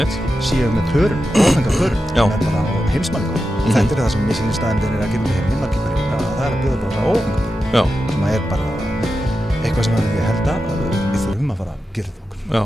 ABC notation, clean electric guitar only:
X:1
M:4/4
L:1/8
Q:1/4=127
K:Amix
V:1 name="Clean electric guitar" clef=bass
A,, =C, D, E, D, A,, C, A,, | ^D, A,, D, A,, E,2 G,2 | A,, =C, D, E, D, A,, C, A,, | A,, D, A,, =C, A,, A,,3 |
A,, =C, D, E, D, A,, C, A,, | ^D, A,, D, A,, E,2 G,2 |]